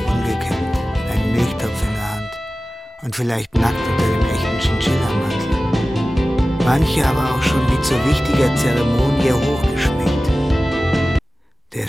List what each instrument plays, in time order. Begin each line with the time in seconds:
0.06 picked electric bass E1, steel-string acoustic guitar E3 G3 C4 E4, clean electric guitar G3 E4, harmonica G4, kick, closed hi-hat
0.28 picked electric bass E1, steel-string acoustic guitar G3 C4 E4, clean electric guitar B3 G4, closed hi-hat
0.50 picked electric bass E1, steel-string acoustic guitar E3 G3 C4 E4, harmonica C4 E4 G4, clean electric guitar C4 A4, snare, closed hi-hat
0.72 picked electric bass E1, steel-string acoustic guitar G3 C4 E4, clean electric guitar E4 C5, kick, closed hi-hat
0.94 picked electric bass E1, steel-string acoustic guitar E3 G3 C4 E4, clean electric guitar E4 B4, harmonica E5, kick, closed hi-hat
1.15 picked electric bass E1, steel-string acoustic guitar G3 C4 E4, clean electric guitar C4 A4, kick, snare, closed hi-hat
1.37 picked electric bass E1, steel-string acoustic guitar E3 G3 C4 E4, harmonica G4 B4 D5, snare, closed hi-hat
1.59 picked electric bass E1, steel-string acoustic guitar G3 C4 E4, clean electric guitar E4 C5, harmonica E5, open hi-hat
1.82 kick, crash
3.54 picked electric bass F1, steel-string acoustic guitar F3 A3 C4 E4, clean electric guitar C4 A4, synth keys E4 F4 A4, harmonica F4 A4 C5, kick, crash
3.77 steel-string acoustic guitar A3 C4 E4, clean electric guitar B3 G4, synth keys E4 F4 G4, closed hi-hat
3.89 picked electric bass F1
3.98 picked electric bass F1, steel-string acoustic guitar F3 A3 C4 E4, clean electric guitar A3 F4, synth keys E4 F4 A4, snare, closed hi-hat
4.19 picked electric bass F1, clean electric guitar G3 E4, steel-string acoustic guitar C4 E4, synth keys E4 F4 C5, kick, closed hi-hat
4.23 steel-string acoustic guitar A3
4.41 steel-string acoustic guitar F3 A3 C4 E4, clean electric guitar A3 F4, synth keys E4 F4 A4, harmonica E5, closed hi-hat
4.63 picked electric bass F1, steel-string acoustic guitar A3 E4, clean electric guitar B3 G4, synth keys E4 F4 A4, kick, closed hi-hat
4.85 picked electric bass F1, steel-string acoustic guitar F3 A3 C4 E4, clean electric guitar C4 A4, synth keys E4 F4 G4, harmonica D5, snare, closed hi-hat
5.06 picked electric bass A1, steel-string acoustic guitar G3 C4 E4, synth keys C4 G4 A4, clean electric guitar C4 G4, harmonica C5, closed hi-hat
5.29 steel-string acoustic guitar A2 E3 G3 C4 E4, clean electric guitar E4 B4, closed hi-hat
5.50 synth keys C4 G4 A4, steel-string acoustic guitar C4 E4, clean electric guitar C4 A4, harmonica B4, kick, closed hi-hat
5.54 steel-string acoustic guitar G3
5.63 picked electric bass A1
5.72 picked electric bass A1, steel-string acoustic guitar A2 E3 G3 C4 E4, synth keys C4 G4 A4, clean electric guitar C4 G4, snare, closed hi-hat
5.94 picked electric bass A1, steel-string acoustic guitar G3 C4 E4, clean electric guitar A3 F4, synth keys C4 G4 A4, closed hi-hat
6.15 steel-string acoustic guitar E3 G3 C4 E4, synth keys C4 G4 B4, clean electric guitar C4 G4, kick, closed hi-hat
6.37 picked electric bass A1, steel-string acoustic guitar G3 C4 E4, synth keys C4 G4 A4, clean electric guitar C4 A4, kick, snare, closed hi-hat
6.59 picked electric bass A1, steel-string acoustic guitar A2 E3 G3 C4 E4, synth keys C4 G4 C5, clean electric guitar E4 B4, snare, closed hi-hat
6.81 picked electric bass A1, steel-string acoustic guitar G3 C4 E4, synth keys C4 G4 C5, clean electric guitar C4 A4, kick, closed hi-hat
7.01 picked electric bass D2, steel-string acoustic guitar D3 A3 C4 F#4, clean electric guitar C4 A4, synth keys D4 F#4 C5, harmonica F4 A4 C5, kick, closed hi-hat
7.23 clean electric guitar B3 G4, steel-string acoustic guitar C4 F#4, synth keys D4 F#4 C5, closed hi-hat
7.28 steel-string acoustic guitar A3
7.36 picked electric bass D2
7.44 picked electric bass D2, steel-string acoustic guitar D3 A3 C4, clean electric guitar A3 F#4, synth keys D4 F#4 D5, snare, closed hi-hat
7.48 steel-string acoustic guitar F#4
7.67 picked electric bass D2, clean electric guitar G3 E4, steel-string acoustic guitar A3 C4 F#4, synth keys D4 F#4 A4, kick, closed hi-hat
7.88 steel-string acoustic guitar D3 A3 C4, clean electric guitar A3 F#4, synth keys D4 F#4 C5, harmonica E5, closed hi-hat
7.93 steel-string acoustic guitar F#4
8.10 picked electric bass D2, steel-string acoustic guitar A3 C4 F#4, clean electric guitar B3 G4, synth keys D4 F#4 C5, kick, closed hi-hat
8.32 picked electric bass D2, steel-string acoustic guitar D3 A3 C4 F#4, clean electric guitar C4 A4, synth keys D4 F#4 C5, snare, closed hi-hat
8.54 picked electric bass D2, steel-string acoustic guitar A3 C4 F4, clean electric guitar C4 G4, synth keys D4 F4 C5, closed hi-hat
8.76 steel-string acoustic guitar D3 A3 C4 F4, clean electric guitar D4 B4, harmonica D5, closed hi-hat
8.97 steel-string acoustic guitar A3 C4 F4, clean electric guitar C4 A4, synth keys D4 F4 G4, kick, closed hi-hat
9.10 picked electric bass D2
9.19 picked electric bass D2, steel-string acoustic guitar D3 A3 C4 F4, clean electric guitar C4 G4, synth keys D4 F4 C5, snare, closed hi-hat
9.40 picked electric bass D2, clean electric guitar A3 F4, steel-string acoustic guitar A3 C4 F4, synth keys D4 F4 C5, closed hi-hat
9.61 steel-string acoustic guitar D3 A3 C4, clean electric guitar C4 G4, synth keys D4 F4 G4, kick, closed hi-hat
9.66 steel-string acoustic guitar F4
9.84 picked electric bass D2, steel-string acoustic guitar A3 C4 F4, clean electric guitar C4 A4, synth keys D4 F4 B4, kick, closed hi-hat
10.06 picked electric bass D2, steel-string acoustic guitar D3 A3 C4 F4, synth keys D4 F4 C5, clean electric guitar D4 B4, snare, closed hi-hat
10.27 picked electric bass D2, steel-string acoustic guitar A3 C4 F4, clean electric guitar C4 A4, synth keys D4 F4 A4, kick, open hi-hat
10.49 picked electric bass F1, steel-string acoustic guitar F3 A3 C4 E4, clean electric guitar C4 A4, synth keys E4 F4 A4, harmonica E5, kick, closed hi-hat
10.71 steel-string acoustic guitar A3 C4 E4, clean electric guitar B3 G4, synth keys E4 F4 G4, closed hi-hat
10.83 picked electric bass F1
10.93 picked electric bass F1, steel-string acoustic guitar F3 A3 C4 E4, clean electric guitar A3 F4, synth keys E4 F4 A4, snare, closed hi-hat
11.15 picked electric bass F1, synth keys E4 F4 B4, steel-string acoustic guitar E4, clean electric guitar E4, kick, closed hi-hat